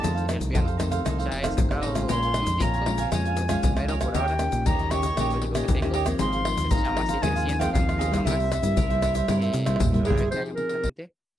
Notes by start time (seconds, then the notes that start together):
Already playing: D#3 A3 C4 A5
0.01 F2 D#4 A4 C5 F5, pandeiro, shaker, surdo
0.15 A4 C5 F5, pandeiro, shaker
0.27 D#3 A3 C4, muted cavaquinho stroke, pandeiro, tamborim, shaker
0.40 C2, pandeiro, shaker, surdo
0.53 F2 C3 D#4 A4 C5 F5, pandeiro, shaker, surdo
0.66 A4 C5 F5, pandeiro, shaker
0.77 D#3 A3 C4 D#4 A4 C5 F5, pandeiro, tamborim, shaker, surdo
0.91 A4 C5 F5, pandeiro, shaker
1.05 C2 F2 D#3 A3 C4 D#4 A4 C5 F5, pandeiro, tamborim, shaker, surdo
1.19 A4 C5 F5, pandeiro, shaker
1.30 F1, muted cavaquinho stroke, pandeiro
1.42 D#3 A3 C4 A4 C5 F5, pandeiro, tamborim, shaker, surdo
1.57 G1 C3, pandeiro, shaker, surdo
1.70 A4 C5 F5, pandeiro, tamborim, shaker
1.81 A1 D#4 A4 C5 F5, pandeiro
1.94 G#3 C#4 F4 A4 C5 F5, pandeiro, tamborim, shaker, surdo
2.08 A#1 A#2 A#4 C#5 F5 G#5 C6, pandeiro, shaker, surdo
2.22 C#5 F5 G#5, pandeiro, shaker
2.34 G#3 C#4 F4, muted cavaquinho stroke, pandeiro, tamborim, shaker, surdo
2.46 F2, pandeiro, shaker, surdo
2.60 A#1 F2 A#4 C#5 F5 G#5 A#5, pandeiro, shaker, surdo
2.74 C#5 F5 G#5, pandeiro, shaker
2.86 G#3 C#4 F4 A#4 C#5 F5 G#5, pandeiro, tamborim, surdo
2.98 C#5 F5 G#5, pandeiro, shaker
3.12 F2 A#2 G#3 C#4 F4 A#4 C#5 F5 G#5, pandeiro, tamborim, shaker, surdo
3.25 C#5 F5 G#5, pandeiro, shaker
3.37 muted cavaquinho stroke, pandeiro, shaker
3.49 G#3 C#4 F4 C#5 F5 G#5, pandeiro, tamborim, shaker, surdo
3.63 C#2 F2, pandeiro, shaker, surdo
3.77 C#5 F5 G#5, pandeiro, tamborim, shaker
3.88 A#4 C#5 F5 G#5, pandeiro
4.00 A#3 C#4 G4 C#5 F5 G#5, pandeiro, tamborim, shaker, surdo
4.14 D#2 D#3 D#4 G4 C#5 D#5 G5, pandeiro, shaker, surdo
4.28 G4 C#5 D#5, pandeiro, shaker
4.39 A#3 C#4 G4, muted cavaquinho stroke, pandeiro, tamborim, shaker
4.52 A#1, pandeiro, shaker, surdo
4.66 D#2 A#2 D#4 G4 C#5 D#5 A#5, pandeiro, shaker, surdo
4.79 G4 C#5 D#5, pandeiro, shaker
4.91 A#3 C#4 D#4 G4 C#5 C#6, pandeiro, tamborim, shaker, surdo
4.95 D#5
5.03 C#5 D#5, pandeiro, shaker
5.07 G4
5.17 A#1 D#3 A#3 C#4 D#4 G4 C#5, pandeiro, tamborim, shaker, surdo
5.22 D#5
5.30 C#5 D#5, pandeiro, shaker
5.35 G4
5.42 muted cavaquinho stroke, pandeiro
5.54 A#3 C#4 G4 C#5 D#5, pandeiro, tamborim, shaker, surdo
5.68 D#2 A#2, pandeiro, shaker, surdo
5.82 A#3 C#4 G4 C#5 D#5, pandeiro, tamborim, shaker
5.94 D#4 G4 C#5 D#5, pandeiro
6.06 F3 A#3 C4 G4 C#5, pandeiro, tamborim, shaker, surdo
6.19 G#1 G#2 D#4 G#4 C5 F5 C6, pandeiro, shaker, surdo
6.33 G#4 C5 F5, pandeiro, shaker
6.44 F3 A#3 C4, muted cavaquinho stroke, pandeiro, tamborim
6.57 D#2, pandeiro, shaker, surdo
6.70 G#1 D#3 D#4 G#4 C5 F5 A#5, pandeiro, shaker, surdo
6.85 G#4 C5 F5, pandeiro, shaker
6.96 F3 A#3 C4 D#4 G#4 C5 F5, pandeiro, tamborim, surdo
7.09 G#4 C5 F5, pandeiro, shaker
7.22 D#2 G#2 F3 A#3 C4 D#4 G#4 C5 F5 G#5, pandeiro, tamborim, shaker, surdo
7.35 G#4 C5 F5, pandeiro, shaker
7.48 muted cavaquinho stroke, pandeiro, shaker
7.59 F3 A#3 C4 G#4 C5 F5 G5, pandeiro, tamborim, shaker, surdo
7.73 D#2 D#3 F5, pandeiro, shaker, surdo
7.87 G#4 C5 F5, pandeiro, tamborim, shaker
7.98 D#4 G#4 C5 F5, pandeiro, shaker
8.11 G3 A#3 E4 G#4 C5 F5, pandeiro, tamborim, shaker, surdo
8.25 C2 C3 E4 A#4 C5 E5, pandeiro, shaker, surdo
8.39 A#4 C5 E5, pandeiro, shaker
8.52 pandeiro, tamborim, shaker, surdo
8.62 G2 G3 A#3 E4, pandeiro, shaker, surdo
8.76 C2 G2 E4 A#4 C5 E5, pandeiro, shaker, surdo
8.90 G3 A#3 E4 A#4 C5 E5, pandeiro, shaker
9.02 E4 A#4 C5 E5, pandeiro, tamborim, shaker, surdo
9.15 A#4 C5 E5, pandeiro, shaker
9.28 G2 C3 G3 A#3 E4 A#4 C5 E5, pandeiro, tamborim, shaker, surdo
9.42 A#4 C5 E5, pandeiro, shaker
9.53 C3, muted cavaquinho stroke, pandeiro, shaker
9.66 G3 A#3 E4 A#4 C5 E5, pandeiro, tamborim, shaker, surdo
9.76 G2 A#2, tamborim
9.80 pandeiro, shaker, surdo
9.85 surdo
9.93 G3 A#3 E4 A#4 C5 E5, surdo, pandeiro, shaker
10.02 G2 E4 G#4, surdo, pandeiro
10.06 A#4 C5 E5
10.10 surdo
10.18 A#4 C5 E5, pandeiro, shaker, surdo
10.27 C5, surdo
10.32 F3 C4 D#4 G#4, pandeiro, surdo
10.46 pandeiro
10.55 C4 D#4 G#4 A#4, pandeiro
10.69 pandeiro
10.83 C3, pandeiro, surdo